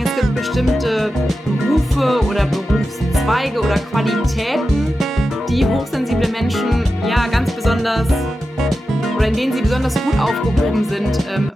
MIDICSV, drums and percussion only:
0, 0, Header, 1, 2, 480
1, 0, Start_track
1, 0, Tempo, 618557
1, 524, Time_signature, 4, 2, 24, 8
1, 8917, End_track
2, 0, Start_track
2, 0, Title_t, "Drums"
2, 42, Note_on_c, 9, 38, 127
2, 42, Note_on_c, 9, 42, 83
2, 120, Note_off_c, 9, 38, 0
2, 120, Note_off_c, 9, 42, 0
2, 177, Note_on_c, 9, 36, 103
2, 177, Note_on_c, 9, 42, 40
2, 184, Note_on_c, 9, 63, 82
2, 255, Note_off_c, 9, 36, 0
2, 255, Note_off_c, 9, 42, 0
2, 262, Note_off_c, 9, 63, 0
2, 284, Note_on_c, 9, 42, 81
2, 285, Note_on_c, 9, 64, 85
2, 362, Note_off_c, 9, 42, 0
2, 363, Note_off_c, 9, 64, 0
2, 417, Note_on_c, 9, 42, 47
2, 424, Note_on_c, 9, 38, 33
2, 495, Note_off_c, 9, 42, 0
2, 501, Note_off_c, 9, 38, 0
2, 522, Note_on_c, 9, 42, 87
2, 523, Note_on_c, 9, 36, 108
2, 600, Note_off_c, 9, 36, 0
2, 600, Note_off_c, 9, 42, 0
2, 657, Note_on_c, 9, 38, 41
2, 658, Note_on_c, 9, 42, 35
2, 662, Note_on_c, 9, 63, 81
2, 735, Note_off_c, 9, 38, 0
2, 736, Note_off_c, 9, 42, 0
2, 739, Note_off_c, 9, 63, 0
2, 766, Note_on_c, 9, 42, 81
2, 771, Note_on_c, 9, 63, 90
2, 844, Note_off_c, 9, 42, 0
2, 848, Note_off_c, 9, 63, 0
2, 900, Note_on_c, 9, 42, 51
2, 977, Note_off_c, 9, 42, 0
2, 1003, Note_on_c, 9, 42, 104
2, 1005, Note_on_c, 9, 38, 120
2, 1081, Note_off_c, 9, 42, 0
2, 1082, Note_off_c, 9, 38, 0
2, 1137, Note_on_c, 9, 63, 93
2, 1139, Note_on_c, 9, 42, 40
2, 1214, Note_off_c, 9, 63, 0
2, 1216, Note_off_c, 9, 42, 0
2, 1241, Note_on_c, 9, 62, 39
2, 1246, Note_on_c, 9, 42, 87
2, 1318, Note_off_c, 9, 62, 0
2, 1323, Note_off_c, 9, 42, 0
2, 1368, Note_on_c, 9, 64, 81
2, 1377, Note_on_c, 9, 36, 99
2, 1379, Note_on_c, 9, 42, 51
2, 1446, Note_off_c, 9, 64, 0
2, 1454, Note_off_c, 9, 36, 0
2, 1457, Note_off_c, 9, 42, 0
2, 1482, Note_on_c, 9, 36, 118
2, 1483, Note_on_c, 9, 42, 102
2, 1485, Note_on_c, 9, 62, 29
2, 1559, Note_off_c, 9, 36, 0
2, 1561, Note_off_c, 9, 42, 0
2, 1563, Note_off_c, 9, 62, 0
2, 1617, Note_on_c, 9, 38, 36
2, 1694, Note_off_c, 9, 38, 0
2, 1720, Note_on_c, 9, 36, 97
2, 1721, Note_on_c, 9, 46, 69
2, 1724, Note_on_c, 9, 63, 61
2, 1798, Note_off_c, 9, 36, 0
2, 1799, Note_off_c, 9, 46, 0
2, 1801, Note_off_c, 9, 63, 0
2, 1852, Note_on_c, 9, 42, 59
2, 1853, Note_on_c, 9, 63, 90
2, 1854, Note_on_c, 9, 36, 98
2, 1930, Note_off_c, 9, 42, 0
2, 1931, Note_off_c, 9, 63, 0
2, 1932, Note_off_c, 9, 36, 0
2, 1959, Note_on_c, 9, 62, 43
2, 1960, Note_on_c, 9, 38, 123
2, 1960, Note_on_c, 9, 42, 83
2, 2036, Note_off_c, 9, 62, 0
2, 2038, Note_off_c, 9, 38, 0
2, 2038, Note_off_c, 9, 42, 0
2, 2094, Note_on_c, 9, 36, 108
2, 2100, Note_on_c, 9, 63, 79
2, 2172, Note_off_c, 9, 36, 0
2, 2177, Note_off_c, 9, 63, 0
2, 2197, Note_on_c, 9, 64, 82
2, 2201, Note_on_c, 9, 42, 91
2, 2275, Note_off_c, 9, 64, 0
2, 2278, Note_off_c, 9, 42, 0
2, 2335, Note_on_c, 9, 42, 51
2, 2341, Note_on_c, 9, 38, 34
2, 2412, Note_off_c, 9, 42, 0
2, 2419, Note_off_c, 9, 38, 0
2, 2440, Note_on_c, 9, 36, 111
2, 2440, Note_on_c, 9, 42, 86
2, 2517, Note_off_c, 9, 36, 0
2, 2517, Note_off_c, 9, 42, 0
2, 2574, Note_on_c, 9, 38, 44
2, 2576, Note_on_c, 9, 63, 76
2, 2651, Note_off_c, 9, 38, 0
2, 2654, Note_off_c, 9, 63, 0
2, 2684, Note_on_c, 9, 42, 87
2, 2685, Note_on_c, 9, 62, 41
2, 2685, Note_on_c, 9, 63, 85
2, 2761, Note_off_c, 9, 42, 0
2, 2762, Note_off_c, 9, 62, 0
2, 2762, Note_off_c, 9, 63, 0
2, 2812, Note_on_c, 9, 42, 57
2, 2890, Note_off_c, 9, 42, 0
2, 2917, Note_on_c, 9, 42, 104
2, 2918, Note_on_c, 9, 38, 124
2, 2926, Note_on_c, 9, 62, 38
2, 2994, Note_off_c, 9, 42, 0
2, 2996, Note_off_c, 9, 38, 0
2, 3003, Note_off_c, 9, 62, 0
2, 3053, Note_on_c, 9, 42, 34
2, 3057, Note_on_c, 9, 63, 95
2, 3131, Note_off_c, 9, 42, 0
2, 3134, Note_off_c, 9, 63, 0
2, 3160, Note_on_c, 9, 42, 89
2, 3162, Note_on_c, 9, 38, 43
2, 3237, Note_off_c, 9, 42, 0
2, 3240, Note_off_c, 9, 38, 0
2, 3290, Note_on_c, 9, 64, 85
2, 3293, Note_on_c, 9, 36, 99
2, 3293, Note_on_c, 9, 42, 52
2, 3368, Note_off_c, 9, 64, 0
2, 3371, Note_off_c, 9, 36, 0
2, 3371, Note_off_c, 9, 42, 0
2, 3401, Note_on_c, 9, 42, 104
2, 3410, Note_on_c, 9, 62, 31
2, 3478, Note_off_c, 9, 42, 0
2, 3487, Note_off_c, 9, 62, 0
2, 3537, Note_on_c, 9, 38, 37
2, 3614, Note_off_c, 9, 38, 0
2, 3639, Note_on_c, 9, 36, 92
2, 3640, Note_on_c, 9, 46, 78
2, 3644, Note_on_c, 9, 62, 39
2, 3644, Note_on_c, 9, 63, 59
2, 3716, Note_off_c, 9, 36, 0
2, 3717, Note_off_c, 9, 46, 0
2, 3722, Note_off_c, 9, 62, 0
2, 3722, Note_off_c, 9, 63, 0
2, 3774, Note_on_c, 9, 42, 61
2, 3779, Note_on_c, 9, 63, 95
2, 3852, Note_off_c, 9, 42, 0
2, 3856, Note_off_c, 9, 63, 0
2, 3881, Note_on_c, 9, 38, 122
2, 3881, Note_on_c, 9, 42, 96
2, 3887, Note_on_c, 9, 62, 42
2, 3959, Note_off_c, 9, 38, 0
2, 3959, Note_off_c, 9, 42, 0
2, 3965, Note_off_c, 9, 62, 0
2, 4014, Note_on_c, 9, 36, 98
2, 4025, Note_on_c, 9, 63, 78
2, 4092, Note_off_c, 9, 36, 0
2, 4102, Note_off_c, 9, 63, 0
2, 4120, Note_on_c, 9, 42, 84
2, 4124, Note_on_c, 9, 62, 34
2, 4124, Note_on_c, 9, 64, 80
2, 4198, Note_off_c, 9, 42, 0
2, 4201, Note_off_c, 9, 62, 0
2, 4201, Note_off_c, 9, 64, 0
2, 4253, Note_on_c, 9, 42, 45
2, 4260, Note_on_c, 9, 38, 36
2, 4331, Note_off_c, 9, 42, 0
2, 4337, Note_off_c, 9, 38, 0
2, 4355, Note_on_c, 9, 62, 25
2, 4357, Note_on_c, 9, 42, 84
2, 4358, Note_on_c, 9, 36, 111
2, 4432, Note_off_c, 9, 62, 0
2, 4435, Note_off_c, 9, 42, 0
2, 4436, Note_off_c, 9, 36, 0
2, 4494, Note_on_c, 9, 38, 46
2, 4495, Note_on_c, 9, 42, 36
2, 4500, Note_on_c, 9, 63, 71
2, 4571, Note_off_c, 9, 38, 0
2, 4573, Note_off_c, 9, 42, 0
2, 4577, Note_off_c, 9, 63, 0
2, 4601, Note_on_c, 9, 42, 81
2, 4608, Note_on_c, 9, 62, 42
2, 4608, Note_on_c, 9, 63, 79
2, 4679, Note_off_c, 9, 42, 0
2, 4686, Note_off_c, 9, 62, 0
2, 4686, Note_off_c, 9, 63, 0
2, 4735, Note_on_c, 9, 42, 52
2, 4813, Note_off_c, 9, 42, 0
2, 4838, Note_on_c, 9, 42, 112
2, 4840, Note_on_c, 9, 38, 124
2, 4916, Note_off_c, 9, 42, 0
2, 4918, Note_off_c, 9, 38, 0
2, 4976, Note_on_c, 9, 63, 85
2, 5054, Note_off_c, 9, 63, 0
2, 5080, Note_on_c, 9, 42, 82
2, 5157, Note_off_c, 9, 42, 0
2, 5209, Note_on_c, 9, 64, 90
2, 5214, Note_on_c, 9, 36, 96
2, 5214, Note_on_c, 9, 42, 48
2, 5287, Note_off_c, 9, 64, 0
2, 5292, Note_off_c, 9, 36, 0
2, 5292, Note_off_c, 9, 42, 0
2, 5318, Note_on_c, 9, 42, 94
2, 5319, Note_on_c, 9, 36, 104
2, 5331, Note_on_c, 9, 62, 30
2, 5395, Note_off_c, 9, 42, 0
2, 5397, Note_off_c, 9, 36, 0
2, 5408, Note_off_c, 9, 62, 0
2, 5454, Note_on_c, 9, 38, 33
2, 5531, Note_off_c, 9, 38, 0
2, 5559, Note_on_c, 9, 36, 97
2, 5559, Note_on_c, 9, 46, 78
2, 5569, Note_on_c, 9, 62, 40
2, 5569, Note_on_c, 9, 63, 63
2, 5636, Note_off_c, 9, 46, 0
2, 5637, Note_off_c, 9, 36, 0
2, 5646, Note_off_c, 9, 62, 0
2, 5646, Note_off_c, 9, 63, 0
2, 5691, Note_on_c, 9, 42, 64
2, 5694, Note_on_c, 9, 36, 100
2, 5701, Note_on_c, 9, 63, 90
2, 5769, Note_off_c, 9, 42, 0
2, 5771, Note_off_c, 9, 36, 0
2, 5779, Note_off_c, 9, 63, 0
2, 5801, Note_on_c, 9, 42, 91
2, 5802, Note_on_c, 9, 38, 127
2, 5809, Note_on_c, 9, 62, 43
2, 5879, Note_off_c, 9, 38, 0
2, 5879, Note_off_c, 9, 42, 0
2, 5887, Note_off_c, 9, 62, 0
2, 5935, Note_on_c, 9, 42, 38
2, 5936, Note_on_c, 9, 36, 99
2, 5947, Note_on_c, 9, 63, 89
2, 6013, Note_off_c, 9, 36, 0
2, 6013, Note_off_c, 9, 42, 0
2, 6025, Note_off_c, 9, 63, 0
2, 6043, Note_on_c, 9, 42, 81
2, 6049, Note_on_c, 9, 62, 36
2, 6049, Note_on_c, 9, 64, 85
2, 6121, Note_off_c, 9, 42, 0
2, 6127, Note_off_c, 9, 62, 0
2, 6127, Note_off_c, 9, 64, 0
2, 6177, Note_on_c, 9, 42, 44
2, 6184, Note_on_c, 9, 38, 34
2, 6255, Note_off_c, 9, 42, 0
2, 6261, Note_off_c, 9, 38, 0
2, 6279, Note_on_c, 9, 42, 86
2, 6281, Note_on_c, 9, 36, 119
2, 6357, Note_off_c, 9, 42, 0
2, 6359, Note_off_c, 9, 36, 0
2, 6421, Note_on_c, 9, 63, 67
2, 6499, Note_off_c, 9, 63, 0
2, 6527, Note_on_c, 9, 42, 77
2, 6528, Note_on_c, 9, 63, 91
2, 6605, Note_off_c, 9, 42, 0
2, 6606, Note_off_c, 9, 63, 0
2, 6658, Note_on_c, 9, 42, 53
2, 6736, Note_off_c, 9, 42, 0
2, 6762, Note_on_c, 9, 42, 111
2, 6764, Note_on_c, 9, 38, 107
2, 6840, Note_off_c, 9, 42, 0
2, 6842, Note_off_c, 9, 38, 0
2, 6900, Note_on_c, 9, 63, 85
2, 6977, Note_off_c, 9, 63, 0
2, 7006, Note_on_c, 9, 42, 78
2, 7006, Note_on_c, 9, 62, 38
2, 7009, Note_on_c, 9, 38, 42
2, 7083, Note_off_c, 9, 42, 0
2, 7083, Note_off_c, 9, 62, 0
2, 7086, Note_off_c, 9, 38, 0
2, 7132, Note_on_c, 9, 64, 83
2, 7139, Note_on_c, 9, 36, 92
2, 7140, Note_on_c, 9, 42, 56
2, 7210, Note_off_c, 9, 64, 0
2, 7216, Note_off_c, 9, 36, 0
2, 7218, Note_off_c, 9, 42, 0
2, 7247, Note_on_c, 9, 42, 102
2, 7253, Note_on_c, 9, 62, 33
2, 7324, Note_off_c, 9, 42, 0
2, 7330, Note_off_c, 9, 62, 0
2, 7380, Note_on_c, 9, 42, 36
2, 7382, Note_on_c, 9, 38, 39
2, 7458, Note_off_c, 9, 42, 0
2, 7459, Note_off_c, 9, 38, 0
2, 7484, Note_on_c, 9, 36, 92
2, 7484, Note_on_c, 9, 46, 73
2, 7488, Note_on_c, 9, 63, 58
2, 7562, Note_off_c, 9, 36, 0
2, 7562, Note_off_c, 9, 46, 0
2, 7566, Note_off_c, 9, 63, 0
2, 7622, Note_on_c, 9, 42, 64
2, 7623, Note_on_c, 9, 63, 103
2, 7699, Note_off_c, 9, 42, 0
2, 7701, Note_off_c, 9, 63, 0
2, 7728, Note_on_c, 9, 38, 125
2, 7728, Note_on_c, 9, 42, 83
2, 7730, Note_on_c, 9, 62, 48
2, 7805, Note_off_c, 9, 42, 0
2, 7806, Note_off_c, 9, 38, 0
2, 7807, Note_off_c, 9, 62, 0
2, 7859, Note_on_c, 9, 36, 113
2, 7860, Note_on_c, 9, 42, 43
2, 7869, Note_on_c, 9, 63, 86
2, 7937, Note_off_c, 9, 36, 0
2, 7937, Note_off_c, 9, 42, 0
2, 7947, Note_off_c, 9, 63, 0
2, 7965, Note_on_c, 9, 42, 89
2, 7969, Note_on_c, 9, 62, 38
2, 7969, Note_on_c, 9, 64, 77
2, 8042, Note_off_c, 9, 42, 0
2, 8047, Note_off_c, 9, 62, 0
2, 8047, Note_off_c, 9, 64, 0
2, 8099, Note_on_c, 9, 42, 50
2, 8106, Note_on_c, 9, 38, 36
2, 8177, Note_off_c, 9, 42, 0
2, 8183, Note_off_c, 9, 38, 0
2, 8200, Note_on_c, 9, 62, 30
2, 8204, Note_on_c, 9, 36, 125
2, 8204, Note_on_c, 9, 42, 84
2, 8277, Note_off_c, 9, 62, 0
2, 8282, Note_off_c, 9, 36, 0
2, 8282, Note_off_c, 9, 42, 0
2, 8338, Note_on_c, 9, 38, 42
2, 8344, Note_on_c, 9, 63, 71
2, 8416, Note_off_c, 9, 38, 0
2, 8422, Note_off_c, 9, 63, 0
2, 8449, Note_on_c, 9, 42, 87
2, 8452, Note_on_c, 9, 62, 39
2, 8452, Note_on_c, 9, 63, 79
2, 8527, Note_off_c, 9, 42, 0
2, 8530, Note_off_c, 9, 62, 0
2, 8530, Note_off_c, 9, 63, 0
2, 8579, Note_on_c, 9, 42, 54
2, 8657, Note_off_c, 9, 42, 0
2, 8683, Note_on_c, 9, 42, 95
2, 8685, Note_on_c, 9, 38, 120
2, 8761, Note_off_c, 9, 42, 0
2, 8762, Note_off_c, 9, 38, 0
2, 8817, Note_on_c, 9, 42, 37
2, 8818, Note_on_c, 9, 63, 89
2, 8895, Note_off_c, 9, 42, 0
2, 8896, Note_off_c, 9, 63, 0
2, 8917, End_track
0, 0, End_of_file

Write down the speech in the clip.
es gibt bestimmte Berufe oder Berufszweige oder Qualitäten, die hochsensible Menschen ja ganz besonders oder in denen sie besonders gut aufgehoben sind, ähm,